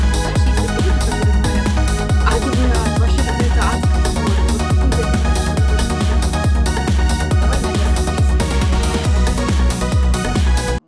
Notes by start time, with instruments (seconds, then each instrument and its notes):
0.03 analog synth bass G#1, synth arpeggio sound G#3, supersaw synth B4 G#5
0.14 analog synth bass G#1, synth arpeggio sound D#4, open hi-hat, tambourine
0.25 analog synth bass G#1, synth arpeggio sound G#3, closed hi-hat, tambourine
0.35 synth arpeggio sound G#3, supersaw synth B4 G#5, kick, closed hi-hat, tambourine
0.46 analog synth bass G#1, synth arpeggio sound D#4, closed hi-hat, tambourine
0.57 analog synth bass G#2, synth arpeggio sound G#3, cross-stick, open hi-hat, tambourine
0.68 analog synth bass G#1, synth arpeggio sound G#3, supersaw synth D#5 F#5, closed hi-hat, tambourine
0.79 synth arpeggio sound D#4, kick, snare, closed hi-hat, tambourine
0.90 analog synth bass G#1, synth arpeggio sound G#3, cross-stick, closed hi-hat
1.01 analog synth bass G#1, synth arpeggio sound G#3, open hi-hat, tambourine
1.11 analog synth bass G#1, synth arpeggio sound D#4, supersaw synth F#5 A#5, closed hi-hat, tambourine
1.22 synth arpeggio sound G#3, kick, closed hi-hat, tambourine
1.33 analog synth bass G#1, synth arpeggio sound G#3, closed hi-hat
1.44 analog synth bass G#1, synth arpeggio sound D#4, supersaw synth B4 G#5, kick, cross-stick, open hi-hat, tambourine
1.55 analog synth bass G#1, synth arpeggio sound G#3, closed hi-hat, tambourine
1.66 synth arpeggio sound G#3, kick, snare, closed hi-hat, tambourine
1.77 analog synth bass G#2, synth arpeggio sound D#4, supersaw synth D#5 F#5
1.88 analog synth bass G#1, synth arpeggio sound G#3, open hi-hat, tambourine
1.98 analog synth bass G#1, synth arpeggio sound G#3, closed hi-hat, tambourine
2.09 synth arpeggio sound F#4, supersaw synth D#5 F#5, kick, closed hi-hat, tambourine
2.20 analog synth bass D#2, synth arpeggio sound A#3, closed hi-hat, tambourine
2.31 analog synth bass D#1, synth arpeggio sound A#3, cross-stick, open hi-hat, tambourine
2.42 analog synth bass D#2, synth arpeggio sound F#4, supersaw synth F#4 D#5, closed hi-hat, tambourine
2.53 synth arpeggio sound A#3, kick, snare, closed hi-hat, tambourine
2.64 analog synth bass D#2, synth arpeggio sound A#3, cross-stick
2.75 analog synth bass D#2, synth arpeggio sound F#4, open hi-hat, tambourine
2.85 analog synth bass D#2, synth arpeggio sound A#3, supersaw synth D#5 G#5, closed hi-hat, tambourine
2.96 synth arpeggio sound A#3, kick, closed hi-hat, tambourine
3.07 analog synth bass D#2, synth arpeggio sound F#4, closed hi-hat
3.18 analog synth bass D#2, synth arpeggio sound A#3, supersaw synth F#5 A#5, open hi-hat, tambourine
3.29 analog synth bass C#2, synth arpeggio sound A#3, cross-stick, closed hi-hat, tambourine
3.40 synth arpeggio sound F#4, kick, snare, closed hi-hat, tambourine
3.51 analog synth bass D#2, synth arpeggio sound A#3, supersaw synth F#5 A#5
3.62 analog synth bass D#2, synth arpeggio sound A#3, open hi-hat, tambourine
3.72 analog synth bass D#2, synth arpeggio sound F#4, closed hi-hat, tambourine
3.83 synth arpeggio sound A#3, supersaw synth F#4 D#5, kick, closed hi-hat, tambourine
3.94 analog synth bass D#2, synth arpeggio sound A#3, closed hi-hat, tambourine
4.05 analog synth bass D#1, synth arpeggio sound F#4, cross-stick, open hi-hat, tambourine
4.16 analog synth bass D#2, synth arpeggio sound A#3, supersaw synth A#4 C#5, closed hi-hat, tambourine
4.27 synth arpeggio sound A#3, kick, snare, closed hi-hat, tambourine
4.38 analog synth bass D#2, synth arpeggio sound F#4, cross-stick
4.49 analog synth bass D#2, synth arpeggio sound A#3, open hi-hat, tambourine
4.59 analog synth bass D#2, synth arpeggio sound A#3, supersaw synth F#4 D#5, closed hi-hat, tambourine
4.70 synth arpeggio sound F#4, kick, closed hi-hat, tambourine
4.81 analog synth bass D#2, synth arpeggio sound A#3, closed hi-hat
4.92 analog synth bass D#2, synth arpeggio sound A#3, supersaw synth D#5 F#5, kick, cross-stick, open hi-hat, tambourine
5.03 analog synth bass C#2, synth arpeggio sound F#4, closed hi-hat, tambourine
5.14 synth arpeggio sound A#3, kick, snare, closed hi-hat, tambourine
5.25 analog synth bass D#2, synth arpeggio sound A#3, supersaw synth D#5 G#5
5.35 analog synth bass D#2, synth arpeggio sound F#4, open hi-hat, tambourine
5.46 analog synth bass D#2, synth arpeggio sound A#3, closed hi-hat, tambourine
5.57 synth arpeggio sound A#3, supersaw synth D#5 F#5, kick, closed hi-hat, tambourine
5.68 analog synth bass D#2, synth arpeggio sound F#4, closed hi-hat, tambourine
5.79 analog synth bass D#1, synth arpeggio sound A#3, cross-stick, open hi-hat, tambourine
5.90 analog synth bass D#2, synth arpeggio sound A#3, supersaw synth F#4 D#5, closed hi-hat, tambourine
6.01 synth arpeggio sound F#4, kick, snare, closed hi-hat, tambourine
6.11 analog synth bass D#2, synth arpeggio sound A#3, cross-stick
6.22 analog synth bass D#2, synth arpeggio sound A#3, open hi-hat, tambourine
6.33 analog synth bass D#2, synth arpeggio sound F#4, supersaw synth D#5 G#5, closed hi-hat, tambourine
6.44 synth arpeggio sound A#3, kick, closed hi-hat, tambourine
6.55 analog synth bass D#2, synth arpeggio sound A#3, closed hi-hat
6.66 analog synth bass D#2, synth arpeggio sound F#4, supersaw synth F#5 A#5, open hi-hat, tambourine
6.77 analog synth bass C#2, synth arpeggio sound A#3, cross-stick, closed hi-hat, tambourine
6.88 synth arpeggio sound A#3, kick, snare, closed hi-hat, tambourine
6.98 analog synth bass D#2, synth arpeggio sound F#4, supersaw synth F#5 A#5
7.09 analog synth bass D#2, synth arpeggio sound A#3, open hi-hat, tambourine
7.20 analog synth bass D#2, synth arpeggio sound A#3, closed hi-hat, tambourine
7.31 synth arpeggio sound F#4, supersaw synth D#5 F#5, kick, closed hi-hat, tambourine
7.42 analog synth bass D#2, synth arpeggio sound A#3, closed hi-hat, tambourine
7.53 analog synth bass D#1, synth arpeggio sound A#3, cross-stick, open hi-hat, tambourine
7.64 analog synth bass D#2, synth arpeggio sound F#4, supersaw synth F#4 D#5, closed hi-hat, tambourine
7.75 synth arpeggio sound A#3, kick, snare, closed hi-hat, tambourine
7.85 analog synth bass D#2, synth arpeggio sound A#3, cross-stick, open hi-hat
7.96 analog synth bass D#2, synth arpeggio sound F#4, open hi-hat, tambourine
8.07 analog synth bass D#2, synth arpeggio sound A#3, supersaw synth F#4 D#5, closed hi-hat, tambourine
8.18 synth arpeggio sound A#3, kick, closed hi-hat, tambourine, reverse cymbal
8.29 analog synth bass D#2, synth arpeggio sound F#4, closed hi-hat
8.40 analog synth bass D#2, synth arpeggio sound D#4, supersaw synth A#4 C#5, kick, snare, open hi-hat, tambourine
8.51 analog synth bass C#2, synth arpeggio sound A#4, snare, closed hi-hat, tambourine
8.61 synth arpeggio sound F#4, kick, snare, closed hi-hat, tambourine
8.72 analog synth bass D#1, synth arpeggio sound D#4, supersaw synth F#4 A#4, snare, closed hi-hat
8.83 analog synth bass D#2, synth arpeggio sound A#4, open hi-hat, tambourine
8.94 analog synth bass D#2, synth arpeggio sound A#4, snare, closed hi-hat, tambourine
9.05 synth arpeggio sound B3, supersaw synth B4 D#5, kick, closed hi-hat, ride, tambourine, crash
9.16 analog synth bass B1, synth arpeggio sound F#4, closed hi-hat, tambourine
9.27 analog synth bass F#1, synth arpeggio sound B3, cross-stick, open hi-hat, ride, tambourine
9.38 analog synth bass B1, synth arpeggio sound B3, supersaw synth A#4 C#5, closed hi-hat, tambourine
9.48 synth arpeggio sound F#4, kick, snare, closed hi-hat, ride, tambourine
9.59 analog synth bass B1, synth arpeggio sound B3, cross-stick
9.70 analog synth bass B1, synth arpeggio sound B3, open hi-hat, ride, tambourine
9.81 analog synth bass B1, synth arpeggio sound F#4, supersaw synth B4 D#5, closed hi-hat, tambourine
9.92 synth arpeggio sound B3, kick, closed hi-hat, ride, tambourine
10.03 analog synth bass B1, synth arpeggio sound B3, closed hi-hat
10.14 analog synth bass B1, synth arpeggio sound F#4, supersaw synth D#5 F#5, open hi-hat, ride, tambourine
10.25 analog synth bass F#1, synth arpeggio sound B3, cross-stick, closed hi-hat, tambourine
10.35 synth arpeggio sound B3, kick, snare, closed hi-hat, ride, tambourine
10.46 analog synth bass B1, synth arpeggio sound F#4, supersaw synth B4 G#5
10.57 analog synth bass B1, synth arpeggio sound B3, open hi-hat, ride, tambourine
10.68 analog synth bass B1, synth arpeggio sound B3, closed hi-hat, tambourine